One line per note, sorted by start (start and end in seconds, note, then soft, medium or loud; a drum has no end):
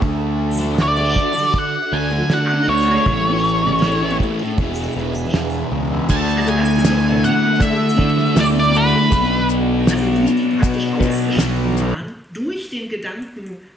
0.00 1.17 D2 medium
0.00 0.78 D3 medium
0.00 0.60 A3 medium
0.00 3.03 D4 medium
0.00 0.57 D4 loud
0.00 3.03 F#4 medium
0.00 4.55 A4 medium
0.00 3.03 E5 medium
0.00 kick medium
0.00 open hi-hat soft
0.59 0.78 A3 medium
0.59 0.79 D4 medium
0.78 1.15 D3 medium
0.78 0.99 A3 medium
0.78 0.97 D4 medium
0.78 1.59 D5 medium
0.78 snare loud
0.78 open hi-hat soft
0.98 1.16 A3 medium
0.98 1.17 D4 medium
1.16 1.73 D3 medium
1.16 1.34 A3 medium
1.16 1.33 D4 medium
1.16 kick medium
1.34 muted distorted electric guitar stroke soft
1.53 kick loud
1.53 open hi-hat soft
1.58 1.96 F#5 medium
1.92 2.21 D2 medium
1.92 2.29 D3 medium
1.92 2.10 A3 medium
1.92 2.10 D4 medium
1.92 2.32 G#5 medium
2.11 muted distorted electric guitar stroke medium
2.30 2.59 D3 medium
2.30 2.67 D3 medium
2.30 2.68 A3 medium
2.30 2.69 D4 loud
2.30 2.67 F#5 loud
2.30 snare loud
2.30 open hi-hat soft
2.68 2.97 D2 medium
2.68 3.04 D3 medium
2.68 2.89 A3 medium
2.68 2.87 D4 medium
2.68 4.16 C#5 medium
2.88 3.05 A3 medium
2.88 3.05 D4 medium
3.06 4.21 A1 medium
3.06 3.83 A2 medium
3.06 3.64 E3 medium
3.06 3.63 A3 medium
3.06 4.56 C#4 medium
3.06 6.06 G#4 medium
3.06 6.06 E5 medium
3.06 kick loud
3.06 open hi-hat soft
3.64 3.83 E3 medium
3.64 3.84 A3 medium
3.82 4.21 A2 medium
3.82 4.03 E3 medium
3.82 4.00 A3 loud
3.82 snare loud
3.82 open hi-hat soft
4.02 4.21 E3 medium
4.02 4.22 A3 medium
4.20 4.57 A2 medium
4.20 4.42 E3 medium
4.20 4.40 A3 medium
4.20 kick medium
4.41 muted distorted electric guitar stroke soft
4.58 4.87 E1 loud
4.58 4.94 E2 medium
4.58 4.96 B2 medium
4.58 4.97 E3 medium
4.58 6.08 D4 medium
4.58 6.08 B4 medium
4.58 kick loud
4.58 open hi-hat soft
4.95 5.25 E1 medium
4.95 5.32 E2 medium
4.95 5.15 B2 medium
4.95 5.14 E3 medium
5.15 muted distorted electric guitar stroke medium
5.33 5.71 E2 medium
5.33 5.63 E2 medium
5.33 5.71 B2 medium
5.33 5.73 E3 medium
5.33 snare loud
5.33 open hi-hat medium
5.72 6.00 C#2 medium
5.72 6.07 E2 medium
5.72 5.92 B2 medium
5.72 5.90 E3 medium
5.91 6.08 B2 medium
5.91 6.07 E3 medium
6.09 7.23 D2 medium
6.09 7.96 D3 medium
6.09 7.96 A3 loud
6.09 11.96 D4 medium
6.09 7.97 D4 loud
6.09 9.08 E4 medium
6.09 9.09 A4 medium
6.09 9.08 E5 medium
6.09 6.49 A5 loud
6.09 kick medium
6.09 crash loud
6.09 maracas medium
6.47 7.24 G#5 loud
6.47 maracas medium
6.85 snare loud
6.85 open hi-hat medium
6.85 maracas medium
7.24 7.62 F#5 medium
7.24 maracas medium
7.60 7.89 D3 medium
7.60 8.39 E5 medium
7.60 kick loud
7.60 open hi-hat medium
7.60 maracas loud
7.98 8.27 D3 medium
7.98 8.35 D3 medium
7.98 8.35 A3 medium
7.98 8.34 D4 medium
7.98 kick medium
8.18 snare soft
8.36 8.93 D2 medium
8.36 9.09 D3 medium
8.36 9.10 A3 medium
8.36 9.10 D4 medium
8.36 snare loud
8.36 open hi-hat medium
8.36 maracas loud
8.40 8.45 D5 medium
8.59 8.77 D5 medium
8.75 9.47 B4 medium
8.75 maracas medium
9.11 10.26 B1 medium
9.11 10.98 B2 medium
9.11 10.99 F#3 medium
9.11 11.96 B3 medium
9.11 10.99 B3 loud
9.11 11.96 F#4 medium
9.11 11.96 D5 medium
9.11 kick loud
9.11 open hi-hat soft
9.11 maracas loud
9.49 maracas medium
9.87 snare loud
9.87 open hi-hat soft
9.87 maracas loud
10.27 maracas medium
10.62 10.91 B2 medium
10.62 kick loud
10.62 open hi-hat medium
10.62 maracas loud
10.99 11.29 B2 loud
10.99 11.37 B2 medium
10.99 11.36 F#3 medium
10.99 11.40 B3 medium
10.99 kick medium
10.99 maracas medium
11.37 11.95 B1 medium
11.37 11.96 B2 medium
11.37 11.96 F#3 medium
11.37 11.96 B3 medium
11.37 snare loud
11.37 open hi-hat medium
11.37 maracas loud
11.77 maracas medium